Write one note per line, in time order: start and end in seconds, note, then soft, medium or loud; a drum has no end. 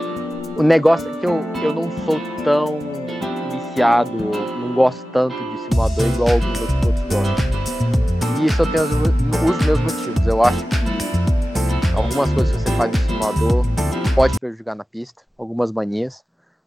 0.00 1.24 F3 medium
0.00 1.24 A#3 medium
0.00 1.24 C4 medium
0.00 0.37 D4 medium
0.00 1.24 D4 medium
0.00 0.68 F4 medium
0.00 0.37 A4 medium
0.00 0.37 A#4 medium
0.00 0.37 D5 loud
0.00 1.24 A5 medium
0.00 cabasa soft
0.16 high conga medium
0.16 cabasa soft
0.30 cabasa soft
0.44 cabasa medium
0.58 high conga medium
0.58 cabasa soft
0.72 cabasa soft
0.85 1.20 D4 medium
0.85 1.21 A4 medium
0.85 1.21 A#4 medium
0.85 1.21 D5 medium
0.85 cabasa soft
0.99 high conga medium
0.99 cabasa medium
1.13 cabasa soft
1.26 3.18 F3 medium
1.26 3.18 A3 medium
1.26 3.19 C4 medium
1.26 1.84 A4 medium
1.26 3.19 A4 medium
1.26 3.19 E5 medium
1.26 cabasa soft
1.42 cabasa soft
1.54 1.69 E4 loud
1.54 1.69 F4 medium
1.54 1.69 A4 medium
1.54 high bongo medium
1.54 high conga medium
1.54 cabasa medium
1.69 cabasa soft
1.82 2.40 C5 medium
1.82 muted clean electric guitar stroke soft
1.82 cabasa medium
1.96 muted clean electric guitar stroke medium
1.96 high conga medium
1.96 low conga medium
1.96 cabasa soft
2.10 2.59 E4 medium
2.10 2.60 F4 loud
2.10 2.60 A4 loud
2.10 high bongo soft
2.10 cabasa medium
2.25 cabasa soft
2.38 2.95 D5 loud
2.38 high conga medium
2.38 cabasa medium
2.53 cabasa soft
2.66 high bongo medium
2.66 cabasa medium
2.80 high conga medium
2.80 cabasa soft
2.94 3.44 C5 medium
2.94 cabasa soft
3.08 3.21 E4 medium
3.08 3.21 F4 medium
3.08 3.22 A4 medium
3.08 high bongo soft
3.08 cabasa soft
3.21 4.60 F3 medium
3.21 4.60 C4 medium
3.21 4.61 D4 medium
3.21 3.66 D4 medium
3.21 3.67 E4 medium
3.21 3.67 F4 medium
3.21 3.67 G4 medium
3.21 4.61 G4 medium
3.21 3.67 C5 medium
3.21 4.61 E5 medium
3.21 high conga medium
3.21 cabasa medium
3.36 cabasa soft
3.43 3.50 D5 medium
3.50 4.57 C5 medium
3.50 cabasa medium
3.64 cabasa soft
3.76 3.92 D4 medium
3.76 3.92 E4 medium
3.76 3.92 F4 medium
3.76 3.92 G4 medium
3.76 3.92 D5 medium
3.76 high bongo medium
3.76 high conga medium
3.76 cabasa medium
3.92 cabasa soft
4.05 muted clean electric guitar stroke soft
4.05 cabasa medium
4.19 muted clean electric guitar stroke medium
4.19 high conga medium
4.19 low conga medium
4.19 cabasa soft
4.33 4.82 D4 medium
4.33 4.82 E4 medium
4.33 4.82 F4 medium
4.33 4.82 G4 medium
4.33 4.82 C5 loud
4.33 high bongo soft
4.33 cabasa medium
4.47 cabasa soft
5.30 5.65 D4 medium
5.30 5.65 E4 medium
5.30 5.65 F4 medium
5.30 5.65 G4 medium
5.30 5.65 C5 medium
5.71 5.82 C2 loud
5.71 6.57 E5 loud
5.71 kick loud
5.71 closed hi-hat medium
5.71 crash loud
5.71 sub drop medium
5.71 cabasa soft
5.86 closed hi-hat soft
5.86 cabasa soft
5.99 6.10 C3 medium
5.99 6.12 G3 medium
5.99 6.12 B3 medium
5.99 6.12 C4 medium
5.99 6.14 E4 loud
5.99 6.12 E4 medium
5.99 6.14 G4 medium
5.99 6.14 B4 loud
5.99 6.12 B4 medium
5.99 6.14 C5 loud
5.99 open hi-hat loud
5.99 high bongo medium
5.99 high conga medium
5.99 cabasa medium
6.14 closed hi-hat soft
6.14 cabasa soft
6.27 muted clean electric guitar stroke soft
6.27 kick loud
6.27 clap loud
6.27 closed hi-hat medium
6.27 cabasa medium
6.27 cabasa soft
6.41 6.83 E4 medium
6.41 6.83 G4 medium
6.41 6.83 B4 medium
6.41 6.83 C5 medium
6.41 closed hi-hat soft
6.41 high conga medium
6.41 low conga medium
6.41 cabasa soft
6.55 7.07 D5 loud
6.55 finger snap medium
6.55 muted fingered electric bass stroke soft
6.55 open hi-hat loud
6.55 high bongo soft
6.55 cabasa medium
6.69 6.79 C2 loud
6.69 closed hi-hat soft
6.69 cabasa soft
6.83 kick loud
6.83 closed hi-hat medium
6.83 high conga medium
6.83 cabasa soft
6.83 cabasa medium
6.97 closed hi-hat soft
6.97 cabasa soft
7.10 7.31 G2 medium
7.10 7.30 G3 medium
7.10 7.30 B3 medium
7.10 7.30 C4 medium
7.10 7.30 E4 medium
7.10 7.30 B4 loud
7.10 7.37 C5 medium
7.10 open hi-hat loud
7.10 high bongo medium
7.10 cabasa medium
7.24 7.38 E4 loud
7.24 7.38 G4 loud
7.24 7.38 B4 loud
7.24 7.38 C5 loud
7.24 closed hi-hat soft
7.24 high conga medium
7.24 cabasa soft
7.38 7.49 C2 medium
7.38 7.96 C5 medium
7.38 kick loud
7.38 clap loud
7.38 closed hi-hat medium
7.38 cabasa soft
7.52 7.63 G1 medium
7.52 7.87 E4 loud
7.52 7.87 G4 medium
7.52 7.87 B4 medium
7.52 7.87 C5 loud
7.52 closed hi-hat soft
7.52 high bongo medium
7.52 cabasa soft
7.66 muted fingered electric bass stroke soft
7.66 open hi-hat loud
7.66 high conga loud
7.66 cabasa medium
7.80 8.01 A#2 medium
7.80 closed hi-hat soft
7.80 cabasa soft
7.94 8.46 A4 medium
7.94 kick loud
7.94 closed hi-hat medium
7.94 cabasa soft
7.94 cabasa medium
8.08 8.18 F2 medium
8.08 closed hi-hat soft
8.08 cabasa soft
8.21 8.32 A#2 loud
8.21 8.41 F3 medium
8.21 8.41 A#3 medium
8.21 8.41 C4 medium
8.21 8.41 D4 medium
8.21 8.36 D4 loud
8.21 8.36 A4 loud
8.21 8.41 A4 loud
8.21 8.36 A#4 loud
8.21 8.36 C5 loud
8.21 open hi-hat loud
8.21 high bongo medium
8.21 high conga medium
8.21 cabasa medium
8.35 closed hi-hat soft
8.35 cabasa soft
8.49 muted clean electric guitar stroke soft
8.49 kick loud
8.49 clap loud
8.49 closed hi-hat medium
8.49 cabasa soft
8.63 9.05 D4 medium
8.63 9.05 A4 medium
8.63 9.05 A#4 medium
8.63 9.05 C5 loud
8.63 closed hi-hat soft
8.63 high conga medium
8.63 low conga medium
8.63 cabasa soft
8.77 muted fingered electric bass stroke soft
8.77 open hi-hat loud
8.77 high bongo soft
8.77 cabasa medium
8.91 9.02 A#1 loud
8.91 open hi-hat medium
8.91 cabasa soft
9.05 kick loud
9.05 closed hi-hat medium
9.05 high conga medium
9.05 cabasa soft
9.19 9.29 A#2 loud
9.19 closed hi-hat soft
9.19 cabasa soft
9.32 9.44 A#1 medium
9.32 9.52 F3 loud
9.32 9.52 A#3 medium
9.32 9.52 C4 medium
9.32 9.52 D4 medium
9.32 9.53 A4 loud
9.32 open hi-hat loud
9.32 cabasa medium
9.47 9.61 D4 loud
9.47 9.61 A4 loud
9.47 9.61 A#4 loud
9.47 9.61 C5 loud
9.47 closed hi-hat soft
9.47 high conga medium
9.47 cabasa soft
9.60 kick loud
9.60 clap loud
9.60 closed hi-hat medium
9.60 cabasa soft
9.75 9.85 A#2 medium
9.75 10.09 D4 medium
9.75 10.09 A4 medium
9.75 10.09 A#4 medium
9.75 10.10 C5 loud
9.75 closed hi-hat soft
9.75 cabasa soft
9.89 open hi-hat loud
9.89 high conga loud
9.89 cabasa medium
10.03 closed hi-hat soft
10.03 cabasa soft
10.16 10.27 F2 loud
10.16 11.02 E5 loud
10.16 kick loud
10.16 closed hi-hat medium
10.16 cabasa medium
10.16 cabasa soft
10.30 closed hi-hat soft
10.30 cabasa soft
10.43 10.55 F1 medium
10.43 10.56 F3 medium
10.43 10.56 A3 medium
10.43 10.56 C4 medium
10.43 10.58 E4 loud
10.43 10.57 E4 medium
10.43 10.58 F4 medium
10.43 10.58 A4 loud
10.43 10.57 A4 loud
10.43 10.58 C5 loud
10.43 open hi-hat loud
10.43 high bongo medium
10.43 high conga loud
10.43 cabasa medium
10.58 closed hi-hat soft
10.58 cabasa soft
10.72 muted clean electric guitar stroke soft
10.72 kick loud
10.72 clap loud
10.72 closed hi-hat medium
10.72 cabasa soft
10.72 cabasa medium
10.86 11.27 E4 loud
10.86 11.27 F4 medium
10.86 11.28 A4 medium
10.86 11.28 C5 loud
10.86 closed hi-hat soft
10.86 high conga medium
10.86 low conga medium
10.86 cabasa soft
11.00 11.57 D5 loud
11.00 finger snap medium
11.00 muted fingered electric bass stroke soft
11.00 open hi-hat loud
11.00 high bongo soft
11.00 cabasa medium
11.14 11.24 F2 loud
11.14 closed hi-hat soft
11.14 cabasa soft
11.27 kick loud
11.27 closed hi-hat medium
11.27 high conga loud
11.27 cabasa soft
11.27 cabasa medium
11.42 closed hi-hat soft
11.42 cabasa soft
11.55 11.76 C2 medium
11.55 11.74 F3 medium
11.55 11.75 A3 medium
11.55 11.75 C4 medium
11.55 11.75 E4 medium
11.55 11.75 A4 loud
11.55 11.81 C5 loud
11.55 open hi-hat loud
11.55 high bongo medium
11.55 cabasa medium
11.69 11.83 E4 loud
11.69 11.83 F4 loud
11.69 11.83 A4 loud
11.69 11.83 C5 loud
11.69 closed hi-hat soft
11.69 high conga medium
11.69 cabasa soft
11.82 11.93 F2 medium
11.82 12.40 C5 loud
11.82 kick loud
11.82 clap loud
11.82 closed hi-hat medium
11.82 cabasa soft
11.97 12.07 C2 medium
11.97 12.10 E4 loud
11.97 12.10 F4 medium
11.97 12.11 A4 medium
11.97 12.10 C5 loud
11.97 closed hi-hat soft
11.97 high bongo medium
11.97 cabasa soft
12.11 12.55 E4 loud
12.11 12.56 F4 medium
12.11 12.56 G4 medium
12.11 12.56 C5 loud
12.11 muted fingered electric bass stroke soft
12.11 open hi-hat loud
12.11 high conga medium
12.11 cabasa medium
12.25 12.46 D2 loud
12.25 closed hi-hat soft
12.25 cabasa soft
12.38 12.90 A4 medium
12.38 kick loud
12.38 closed hi-hat medium
12.38 cabasa soft
12.53 12.63 A1 medium
12.53 closed hi-hat soft
12.53 cabasa soft
12.66 12.77 A1 loud
12.66 12.86 F3 medium
12.66 12.86 C4 medium
12.66 12.86 D4 medium
12.66 12.81 E4 loud
12.66 12.86 E4 medium
12.66 12.81 F4 loud
12.66 12.81 G4 loud
12.66 12.86 G4 loud
12.66 12.81 C5 loud
12.66 open hi-hat loud
12.66 high bongo medium
12.66 high conga loud
12.66 cabasa medium
12.81 closed hi-hat soft
12.81 cabasa soft
12.94 muted clean electric guitar stroke soft
12.94 kick loud
12.94 clap loud
12.94 closed hi-hat medium
12.94 cabasa soft
12.94 cabasa medium
13.08 13.50 E4 medium
13.08 13.50 F4 medium
13.08 13.50 G4 medium
13.08 13.50 C5 loud
13.08 closed hi-hat soft
13.08 high conga medium
13.08 low conga medium
13.08 cabasa soft
13.22 muted fingered electric bass stroke soft
13.22 open hi-hat loud
13.22 high bongo soft
13.22 cabasa medium
13.36 13.46 D2 loud
13.36 open hi-hat medium
13.36 cabasa soft
13.49 kick loud
13.49 closed hi-hat medium
13.49 high conga medium
13.49 cabasa soft
13.49 cabasa medium
13.64 13.74 A1 medium
13.64 closed hi-hat soft
13.64 cabasa soft
13.77 13.88 D2 medium
13.77 13.88 F3 loud
13.77 13.88 C4 medium
13.77 13.88 D4 medium
13.77 13.88 E4 medium
13.77 13.89 A4 loud
13.77 open hi-hat loud
13.77 cabasa medium
13.77 cabasa loud
13.91 14.03 F3 medium
13.91 14.03 C4 medium
13.91 14.03 D4 medium
13.91 14.05 E4 loud
13.91 14.04 E4 medium
13.91 14.05 F4 loud
13.91 14.04 G4 medium
13.91 14.05 G4 loud
13.91 14.06 C5 loud
13.91 closed hi-hat soft
13.91 high conga medium
13.91 cabasa soft
14.05 kick loud
14.05 clap loud
14.05 closed hi-hat medium
14.05 cabasa soft
14.19 14.29 C2 medium
14.19 14.38 E4 medium
14.19 14.38 F4 medium
14.19 14.38 G4 medium
14.19 14.38 C5 loud
14.19 closed hi-hat soft
14.19 cabasa soft
14.33 14.38 G2 medium
14.33 open hi-hat loud
14.33 high conga loud
14.33 cabasa medium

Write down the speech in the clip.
O negócio é que eu, eu não sou tão viciado, não gosto tanto de simulador igual alguns outros pilotos gostam. E isso eu tenho os, os meus motivos. Eu acho que algumas coisas que você faz no simulador pode prejudicar na pista, algumas manias.